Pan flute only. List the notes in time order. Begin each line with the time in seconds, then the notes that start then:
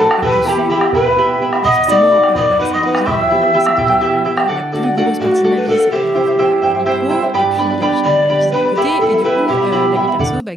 0.00 A4
0.23 B4
0.47 G4
0.69 G4
0.94 B4
1.65 D#5
1.88 D5
2.36 D5
2.60 B4
2.73 D#5
2.85 B4
3.09 E5
5.21 F#4
5.56 B4
5.69 A4
5.91 G4
8.05 D5
8.51 B4
8.75 G4
9.00 A4
9.23 B4
9.48 G4